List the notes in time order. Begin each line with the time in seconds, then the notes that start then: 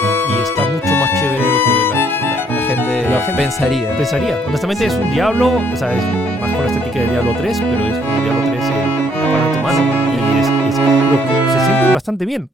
Already playing: C#6
0.01 G#2 E4 B4
0.29 G#2 E4 B4
0.56 G#2 E4 B4 B5
0.83 F#2 C#4 C#5 A5
1.11 F#2 C#4 C#5
1.38 B2 D#4 B4 B5
1.66 B2 D#4 B4
1.93 C#3 E4 G#4 A5
2.09 G#5
2.21 C#3 E4 G#4 A5
2.38 F#5
2.49 B2 D#4 A4 G#5
2.76 B2 D#4 A4 F#5
3.04 E2 E4 G#4 F#5
3.32 E2 E4 G#4
3.61 E2 E4 B4 E5
3.90 E2 E4 C#5
4.17 E2 E4 B4
4.46 E2 E4 A4
4.74 E2 G#3 G#4 G#5
4.88 B3 B4 E5
5.02 G#3 G#4 G#5
5.16 B3 B4 E5
5.29 E2 G#3 G#4 G#5
5.44 B3 B4 E5
5.57 G#3 G#4 G#5
5.70 B3 B4 E5
5.84 F#2 F#3 A4 F#5
5.98 A3 F#4 D#5
6.11 F#3 A4 F#5
6.25 A3 F#4 D#5
6.39 E2 G#3 G#4 G#5
6.53 B3 B4 E5
6.66 G#3 G#4 G#5
6.80 B3 B4 E5
6.94 E2 G#3 G#4 G#5
7.07 B3 B4 E5
7.21 G#3 G#4 G#5
7.34 B3 B4 E5
7.48 E2 G#3 G#4 G#5
7.62 B3 B4 E5
7.75 G#3 G#4 G#5
7.90 B3 B4 E5
8.03 C#3 E4 G#4 C#5
8.17 C#4 E4 E5
8.30 E4 G#4 C#5
8.43 C#4 E4 E5
8.56 C#3 E4 G#4 C#5
8.70 C#4 E4 E5
8.83 E4 G#4 C#5
8.97 C#4 E4 E5
9.11 D#3 D#4 F#4 D#5
9.23 C4 D#4 F#5
9.38 D#4 F#4 D#5
9.51 C4 D#4 F#5
9.64 C#3 E4 G#4 C#5
9.78 C#4 E4 E5
9.91 E4 G#4 C#5
10.05 C#4 E4 E5
10.18 C#3 E4 G#4 C#5
10.32 C#4 E4 E5
10.46 E4 G#4 C#5
10.60 C#4 E4 E5
10.73 C#3 E4 G#4 C#5
10.86 C#4 E4 E5
11.00 E4 G#4 C#5
11.13 C#4 E4 E5
11.27 C3 E4 A4 E5
11.56 G4
11.81 F#4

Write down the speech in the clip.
Y está mucho más chévere de lo que la, la- La gente, la gente pensaría. pensaría. Honestamente, Sí, es un sí. Diablo, o sea, es más con la estética de Diablo 3, pero es como Diablo 3 en, en la palma de tu mano. Sí. Y es, es lo, se siente bastante bien.